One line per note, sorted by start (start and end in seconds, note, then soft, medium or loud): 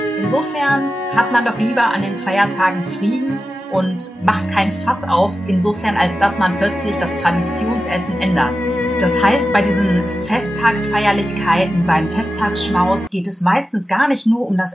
0.00 0.67 D#4 medium
0.00 0.25 G#4 loud
0.23 0.32 B2 medium
0.23 0.31 D#3 medium
0.23 0.67 F#4 medium
0.68 0.76 C#3 medium
0.68 0.76 G#3 medium
0.68 1.45 C#4 medium
0.68 1.57 F#4 loud
1.13 1.21 C#3 medium
1.13 1.21 G#3 medium
1.55 1.64 C#3 medium
1.55 1.64 G#3 medium
1.55 2.02 C#4 medium
1.55 3.73 F4 medium
2.00 2.08 C#3 medium
2.00 2.08 G#3 medium
2.00 2.45 B3 medium
2.43 2.51 C#3 medium
2.43 2.51 G#3 medium
2.43 2.88 C#4 medium
2.86 2.94 C#3 medium
2.86 2.94 G#3 medium
2.86 3.31 D#4 medium
3.29 3.37 C#3 medium
3.29 3.37 G#3 medium
3.29 3.77 C#4 medium
3.74 3.82 C#3 medium
3.74 3.82 G#3 medium
3.74 4.19 B3 medium
4.17 4.89 F#2 medium
4.17 5.00 D#4 medium
4.60 5.36 A#3 soft
4.98 5.66 F#2 medium
4.98 5.77 C#4 medium
5.38 5.75 A#3 soft
5.75 6.42 E2 medium
5.75 6.13 A#3 soft
5.75 8.10 C#4 medium
5.75 6.90 E4 medium
6.15 6.87 A#3 medium
6.51 7.17 E2 medium
6.88 7.26 A#3 soft
6.88 7.10 F#4 medium
7.09 7.27 G#4 medium
7.27 7.99 D#2 medium
7.27 8.10 F#4 medium
7.68 8.45 F#3 medium
8.09 8.74 D#2 medium
8.09 9.56 B3 medium
8.09 10.30 B4 loud
8.47 9.18 F#3 medium
8.84 9.48 D#2 medium
9.20 9.92 F#3 medium
9.57 10.22 D#2 medium
9.57 10.33 F#3 medium
9.94 10.30 F#3 soft
10.31 11.86 C#2 medium
10.31 11.03 F3 medium
10.31 10.70 F3 medium
10.31 11.09 G#4 loud
10.69 11.86 G#3 medium
11.08 11.83 F3 medium
11.08 11.84 F4 medium
11.84 13.07 D#2 medium
11.84 12.25 F#3 medium
11.84 13.07 F#3 medium
11.84 13.05 G#4 medium
12.24 13.07 A#3 medium
13.03 13.07 F#4 medium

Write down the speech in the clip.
Insofern hat man doch lieber an den Feiertagen Frieden und macht kein Fass auf, insofern als dass man plötzlich das Traditionsessen ändert. Das heißt, bei diesen Festtagsfeierlichkeiten, beim Festtagsschmaus geht es meistens gar nicht nur um das